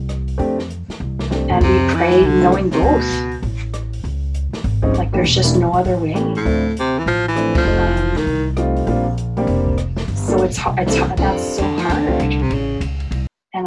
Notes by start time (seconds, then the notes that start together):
Already playing: C2
0.09 cross-stick, closed hi-hat
0.28 open hi-hat
0.38 F2 A3 C4 D4 G4, kick, open hi-hat
0.59 snare
0.70 closed hi-hat
0.88 muted upright bass stroke, snare, open hi-hat
1.00 C2
1.19 snare
1.30 A3 C4 D4 G4, snare
1.49 A#2 C3, floor tom
1.61 F2 C3, kick, crash
1.91 E3, closed hi-hat
2.11 snare
2.22 C2 D3, kick, open hi-hat
2.40 F3 G3 A3 C4 E4
2.52 cross-stick, closed hi-hat
2.70 C3, muted upright bass stroke, snare, open hi-hat
2.82 D2 B2, kick, open hi-hat
3.10 C#2, closed hi-hat
3.32 open hi-hat
3.42 A1, kick, open hi-hat
3.74 cross-stick, closed hi-hat
3.93 open hi-hat
4.04 C#2, kick, open hi-hat
4.34 closed hi-hat
4.52 muted upright bass stroke, snare, open hi-hat
4.64 G#1, kick, open hi-hat
4.82 F3 G#3 C4 C#4 D#4, kick
4.94 cross-stick, closed hi-hat
5.13 E3 G3 A#3 D4 G4
5.24 E1, kick, open hi-hat
5.43 E3 G3 A#3 D4 E4
5.54 closed hi-hat
5.64 A#1
5.73 E2, open hi-hat
5.85 A1, kick, open hi-hat
6.14 E3 G3 A3 C#4 G4, cross-stick, closed hi-hat
6.35 A2, open hi-hat
6.45 D2 F3 A3 C4 D4 E4, kick, open hi-hat
6.77 C3, closed hi-hat
6.98 E3
7.04 A1 E3 F3, kick, open hi-hat
7.28 E3
7.35 F3 A3 C4 D4 E4, cross-stick, closed hi-hat
7.55 G1 F3, kick, crash
7.65 F1 G3 A3 C4 D#4 F4
7.97 closed hi-hat
8.15 C2 D#3, snare, open hi-hat
8.27 C2, kick, open hi-hat
8.57 G3 A3 C4 D#4 F4, cross-stick, closed hi-hat
8.77 open hi-hat
8.87 A#1 G3 A#3 C4 D4 F4, kick, open hi-hat
9.18 closed hi-hat
9.37 G3 A#3 C4 D4 G4, open hi-hat
9.47 F1, kick, open hi-hat
9.67 kick
9.78 cross-stick, closed hi-hat
9.97 snare, open hi-hat
10.08 G1, kick, open hi-hat
10.28 G3 A#3 D4 F4 A4
10.38 closed hi-hat
10.48 A#1
10.57 C#2, open hi-hat
10.67 C2
10.87 G3 C4 D4 E4 A4, snare
10.98 snare
11.08 G2
11.17 C3 G3 C4 D4 F4 A4, kick, crash
11.28 F2
11.48 muted upright bass stroke
11.58 E2 D3, kick, hi-hat pedal, ride
11.78 F3, snare, ride
11.89 D2 D3, kick, snare, ride
12.07 A3 C4 D4 F4 G4, kick
12.20 C2, hi-hat pedal, ride
12.39 C3, ride
12.50 A1, kick, ride
12.54 C#3
12.80 C#2, kick, hi-hat pedal, ride
13.00 ride
13.11 C2, kick, ride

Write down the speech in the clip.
and we pray knowing both. Like there's just no other way. Um, so it's it's that's so hard. And